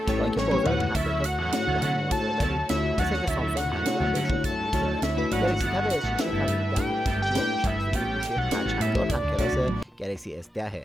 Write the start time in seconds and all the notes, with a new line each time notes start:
Already playing: A3 C#4 E4 G4 A4 B4 C#5
0.07 A1 G3 A3 B3 C#4 E4 G4 A4 C#5, kick, snare, closed hi-hat
0.22 muted clean electric guitar stroke
0.36 A1 C#5, snare
0.51 A3 C#4 E4 G4 B4, muted clean electric guitar stroke, high tom
0.65 D#2 G3 A3 B3 C#4 E4 G4 B4 F#5, mid tom
0.80 muted clean electric guitar stroke, floor tom
0.94 D2 D3 F#3 C#4 E4 F#4 A4 E5, kick, closed hi-hat
1.24 F#5, muted clean electric guitar stroke, closed hi-hat
1.38 E2 F#3 C#4 E4 A4
1.52 A3 D4 E4 F#4 C#5, muted clean electric guitar stroke, snare, closed hi-hat
1.67 D2 F#3 C#4 E4 A4
1.82 D3 F#3 C#4 E4 A4, closed hi-hat
1.97 muted clean electric guitar stroke
2.11 A3 D4 E4 F#4 C#5 A5, kick, closed hi-hat
2.27 muted clean electric guitar stroke
2.40 D2 F#3 C#4 E4 A4, kick, snare, closed hi-hat
2.55 muted clean electric guitar stroke
2.69 D2 A3 D4 E4 F4 C#5 E5, snare, closed hi-hat
2.76 F#4
2.84 muted clean electric guitar stroke
2.98 D#2 F#3 C#4 E4 A4 F#5, kick, closed hi-hat
3.13 muted clean electric guitar stroke, snare
3.28 D2 F#3 C#4 E4 A4 E5, kick, closed hi-hat
3.57 F#5, muted clean electric guitar stroke, snare, closed hi-hat
3.71 E2 F#3 C#4 E4 A4
3.85 A3 D4 E4 F#4 C#5, muted clean electric guitar stroke, snare, closed hi-hat
4.00 D2 F#3 C#4 E4 A4
4.15 D3 F#3 C#4 E4 A4, closed hi-hat
4.29 A3 D4 E4 F#4 C#5, muted clean electric guitar stroke, kick
4.44 A5, kick, closed hi-hat
4.59 muted clean electric guitar stroke
4.73 D2 F#3 A3 C#4 D4 E4 F#4 A4 C#5, kick, snare, closed hi-hat
4.88 muted clean electric guitar stroke
5.02 D2 E5, snare, closed hi-hat
5.16 A3 D4 E4 F#4 B4, muted clean electric guitar stroke
5.31 G#1 F#3 A3 C#4 D4 E4 F#4 B4 D5 F#5, closed hi-hat
5.46 muted clean electric guitar stroke, snare
5.60 G1 G3 B3 D4 E4 A4 B4, kick, closed hi-hat
5.89 muted clean electric guitar stroke, snare, closed hi-hat
6.03 A1 G3 B3 E4 A4
6.18 A3 D4 E4 G4 B4 E5, snare, closed hi-hat
6.33 G1 G3 B3 E4 A4
6.47 G2 G3 B3 E4 A4, closed hi-hat
6.62 muted clean electric guitar stroke
6.76 A3 D4 E4 G4 A4 G5, kick, closed hi-hat
6.91 muted clean electric guitar stroke
7.06 G1 G3 B3 E4 A4, kick, snare, closed hi-hat
7.21 G5, muted clean electric guitar stroke
7.34 A3 D4 E4 G4 B4, snare, closed hi-hat
7.50 muted clean electric guitar stroke
7.63 G1 G3 B3 E4 A4 E5, kick, closed hi-hat
7.79 muted clean electric guitar stroke
7.93 A1 G3 A3 B3 C#4 G4 A4 G5, kick, closed hi-hat
8.23 muted clean electric guitar stroke, snare, closed hi-hat
8.31 G5
8.36 B1 G3 B3 C#4 A4 F#5
8.51 A3 C#4 E4 G4 B4, muted clean electric guitar stroke, snare, closed hi-hat
8.65 A1 G3 B3 C#4 A4
8.80 A2 G3 B3 C#4 A4 E5, closed hi-hat
8.95 A3 C#4 E4 G4 A4, muted clean electric guitar stroke, kick
9.10 D2 D3 E4 F#4 D5, kick, closed hi-hat
9.23 D2, muted clean electric guitar stroke
9.39 B1 A3 C#4 D4 F#4 A4 D5, kick, snare, closed hi-hat
9.52 C#2, muted clean electric guitar stroke
9.67 A1, high tom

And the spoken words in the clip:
با اینکه بازار تبلت ها تقریبا مرده ولی مثل اینکه سامسونگ هنوزم بهشون امید داره. گلکسی تب S6 یه تبلت 10.5 اینچی با مشخصات یه گوشی پرچمدار هم کلاس گلکسی S10